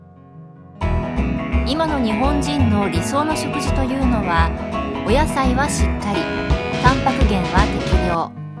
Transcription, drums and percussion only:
6.50 kick loud
6.50 snare soft
6.72 snare soft
6.79 snare soft
6.86 kick medium
6.86 snare loud
6.86 hi-hat pedal medium
7.08 snare soft
7.21 kick loud
7.21 snare soft
7.43 snare soft
7.57 kick medium
7.57 snare loud
7.57 hi-hat pedal medium
7.79 snare soft
7.86 snare soft
7.92 kick loud
7.92 snare soft

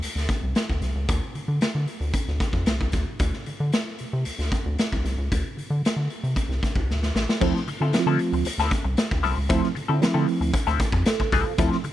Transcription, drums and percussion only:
0.02 closed hi-hat medium
0.17 snare soft
0.17 closed hi-hat soft
0.29 kick medium
0.29 snare soft
0.29 closed hi-hat medium
0.55 snare loud
0.55 closed hi-hat medium
0.69 kick medium
0.82 snare soft
0.82 closed hi-hat medium
1.09 kick loud
1.09 closed hi-hat loud
1.35 closed hi-hat medium
1.61 snare loud
1.61 closed hi-hat medium
1.88 closed hi-hat medium
2.02 closed hi-hat soft
2.13 kick medium
2.13 closed hi-hat medium
2.28 snare soft
2.40 kick medium
2.40 snare soft
2.40 closed hi-hat medium
2.53 kick medium
2.66 snare loud
2.66 closed hi-hat medium
2.81 kick medium
2.92 kick medium
2.92 snare soft
2.92 closed hi-hat medium
3.19 kick loud
3.19 closed hi-hat medium
3.33 snare soft
3.46 closed hi-hat medium
3.72 snare loud
3.72 closed hi-hat medium
3.99 closed hi-hat medium
4.25 closed hi-hat medium
4.39 snare soft
4.39 closed hi-hat soft
4.52 kick medium
4.52 snare soft
4.52 closed hi-hat medium
4.79 snare medium
4.79 closed hi-hat medium
4.92 kick medium
5.05 snare soft
5.05 closed hi-hat medium
5.32 kick loud
5.32 closed hi-hat medium
5.59 closed hi-hat medium
5.85 snare loud
5.85 closed hi-hat medium
6.10 closed hi-hat medium
6.24 closed hi-hat medium
6.36 kick medium
6.36 closed hi-hat medium
6.51 snare soft
6.63 kick medium
6.63 snare soft
6.63 closed hi-hat medium
6.75 kick medium
6.91 snare soft
7.03 snare medium
7.16 snare medium
7.29 snare medium
7.41 kick loud
7.41 crash loud
7.56 snare soft
7.68 closed hi-hat medium
7.93 snare loud
7.93 closed hi-hat medium
8.19 closed hi-hat medium
8.33 closed hi-hat medium
8.45 closed hi-hat medium
8.58 snare soft
8.58 closed hi-hat medium
8.71 kick medium
8.71 snare soft
8.71 closed hi-hat medium
8.97 snare loud
8.97 closed hi-hat medium
9.11 kick medium
9.23 snare soft
9.23 open hi-hat medium
9.49 kick loud
9.49 closed hi-hat loud
9.64 snare soft
9.76 closed hi-hat medium
10.02 snare loud
10.02 closed hi-hat medium
10.28 open hi-hat medium
10.42 closed hi-hat medium
10.54 kick loud
10.54 closed hi-hat medium
10.67 snare soft
10.67 closed hi-hat medium
10.80 kick loud
10.80 snare soft
10.80 closed hi-hat medium
10.92 kick loud
11.06 snare loud
11.06 closed hi-hat loud
11.20 kick medium
11.32 kick loud
11.32 snare soft
11.32 open hi-hat medium
11.58 kick loud
11.58 closed hi-hat loud
11.72 snare soft
11.84 closed hi-hat medium

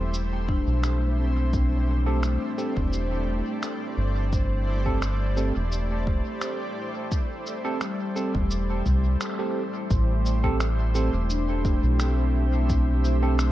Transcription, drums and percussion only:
0.14 shaker soft
0.49 kick loud
0.84 finger snap medium
0.84 shaker soft
1.53 kick loud
1.53 shaker soft
2.23 finger snap medium
2.23 shaker soft
2.58 shaker soft
2.77 kick medium
2.93 shaker soft
3.63 finger snap medium
3.63 shaker soft
4.33 kick loud
4.33 shaker soft
4.86 kick medium
5.02 finger snap medium
5.02 shaker soft
5.37 shaker soft
5.72 shaker soft
6.07 kick medium
6.41 finger snap medium
6.41 shaker soft
7.12 kick loud
7.12 shaker medium
7.46 shaker soft
7.81 finger snap medium
7.81 shaker soft
8.16 shaker soft
8.35 kick medium
8.51 shaker soft
8.86 kick medium
8.86 shaker soft
9.21 finger snap medium
9.21 shaker medium
9.90 kick loud
9.90 shaker medium
10.26 shaker soft
10.44 kick medium
10.60 finger snap medium
10.60 shaker medium
10.95 shaker soft
11.30 shaker medium
11.65 kick loud
11.65 shaker soft
12.00 finger snap medium
12.00 shaker medium
12.69 kick loud
12.69 shaker medium
13.04 shaker soft
13.39 finger snap medium
13.39 shaker medium

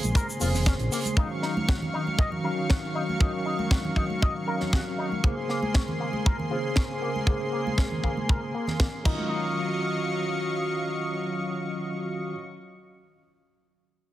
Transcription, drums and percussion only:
0.03 closed hi-hat medium
0.03 high conga medium
0.03 shaker medium
0.15 kick loud
0.15 closed hi-hat medium
0.15 shaker soft
0.30 shaker soft
0.41 open hi-hat loud
0.41 shaker medium
0.55 snare soft
0.55 open hi-hat medium
0.55 low conga medium
0.55 shaker soft
0.66 kick loud
0.66 snare loud
0.66 shaker soft
0.79 closed hi-hat soft
0.92 open hi-hat loud
0.92 shaker medium
1.05 closed hi-hat soft
1.05 high conga medium
1.05 shaker soft
1.17 kick loud
1.43 snare soft
1.57 high conga medium
1.69 kick loud
1.69 snare loud
1.82 low conga medium
2.07 high conga medium
2.19 kick loud
2.32 low conga medium
2.70 kick loud
2.70 snare loud
3.09 high conga medium
3.21 kick loud
3.59 high conga medium
3.71 kick loud
3.71 snare loud
3.85 low conga medium
3.96 kick medium
4.10 high conga medium
4.22 kick loud
4.60 snare soft
4.60 low conga medium
4.73 kick loud
4.73 snare loud
5.12 high conga medium
5.24 kick loud
5.49 snare soft
5.63 high conga medium
5.75 kick loud
5.75 snare loud
5.88 low conga medium
6.13 high conga medium
6.26 kick loud
6.39 low conga medium
6.76 kick loud
6.76 snare loud
7.16 high conga medium
7.27 kick medium
7.67 high conga medium
7.78 kick loud
7.78 snare loud
7.91 low conga medium
8.04 kick soft
8.17 high conga medium
8.29 kick loud
8.67 snare soft
8.67 low conga medium
8.80 kick loud
8.80 snare loud
9.05 kick loud
9.05 crash medium
9.19 high conga medium

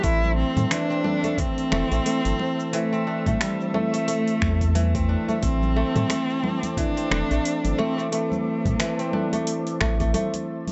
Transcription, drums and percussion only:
0.03 kick loud
0.03 open hi-hat medium
0.03 cabasa medium
0.24 high conga medium
0.24 cabasa soft
0.57 open hi-hat soft
0.57 low conga medium
0.57 cabasa medium
0.71 finger snap medium
0.71 open hi-hat medium
0.71 muted conga soft
0.71 cabasa medium
0.91 cabasa soft
1.04 low conga medium
1.23 open hi-hat soft
1.23 muted conga soft
1.23 high conga soft
1.23 cabasa medium
1.38 kick loud
1.38 open hi-hat medium
1.38 low conga medium
1.38 cabasa medium
1.58 open hi-hat soft
1.58 cabasa soft
1.72 finger snap medium
1.72 muted conga medium
1.72 low conga medium
1.92 open hi-hat soft
1.92 cabasa medium
2.06 open hi-hat medium
2.06 cabasa medium
2.25 open hi-hat soft
2.25 high conga soft
2.25 cabasa soft
2.40 muted conga medium
2.60 cabasa medium
2.73 open hi-hat medium
2.73 cabasa medium
2.93 cabasa soft
3.26 kick medium
3.26 open hi-hat soft
3.26 low conga medium
3.26 cabasa medium
3.41 finger snap medium
3.41 open hi-hat medium
3.41 muted conga soft
3.41 cabasa medium
3.61 cabasa soft
3.74 low conga medium
3.94 open hi-hat soft
3.94 cabasa medium
4.08 open hi-hat medium
4.08 cabasa medium
4.28 open hi-hat soft
4.28 cabasa soft
4.41 finger snap medium
4.41 kick loud
4.41 high conga medium
4.61 kick medium
4.61 open hi-hat soft
4.61 cabasa medium
4.75 open hi-hat medium
4.75 low conga medium
4.75 cabasa medium
4.95 kick loud
4.95 open hi-hat soft
4.95 high conga soft
4.95 cabasa soft
5.29 high conga medium
5.29 cabasa medium
5.43 kick loud
5.43 open hi-hat medium
5.43 cabasa medium
5.63 high conga medium
5.63 cabasa soft
5.96 open hi-hat soft
5.96 low conga medium
5.96 cabasa medium
6.10 finger snap medium
6.10 open hi-hat medium
6.10 muted conga medium
6.10 cabasa medium
6.30 cabasa soft
6.44 low conga medium
6.63 open hi-hat soft
6.63 muted conga soft
6.63 high conga soft
6.63 cabasa medium
6.77 kick loud
6.77 open hi-hat medium
6.77 low conga loud
6.77 cabasa medium
6.97 open hi-hat soft
6.97 cabasa soft
7.11 finger snap medium
7.11 muted conga medium
7.11 low conga medium
7.31 open hi-hat soft
7.31 cabasa medium
7.45 open hi-hat medium
7.45 cabasa medium
7.64 open hi-hat soft
7.64 high conga soft
7.64 cabasa soft
7.79 muted conga medium
7.99 cabasa medium
8.12 open hi-hat medium
8.12 cabasa medium
8.32 high conga medium
8.32 cabasa soft
8.65 kick medium
8.65 open hi-hat soft
8.65 low conga loud
8.65 low conga medium
8.65 cabasa medium
8.79 finger snap medium
8.79 open hi-hat medium
8.79 muted conga medium
8.79 cabasa medium
8.99 open hi-hat soft
8.99 cabasa soft
9.13 low conga medium
9.33 open hi-hat soft
9.33 muted conga soft
9.33 high conga soft
9.33 cabasa medium
9.47 open hi-hat medium
9.47 cabasa medium
9.67 open hi-hat soft
9.67 cabasa soft
9.81 finger snap medium
9.81 kick loud
9.81 high conga medium
10.00 kick medium
10.00 open hi-hat soft
10.00 low conga medium
10.00 cabasa medium
10.14 open hi-hat medium
10.14 low conga medium
10.14 cabasa medium
10.34 open hi-hat soft
10.34 high conga soft
10.34 cabasa soft
10.67 open hi-hat soft
10.67 high conga medium
10.67 cabasa medium

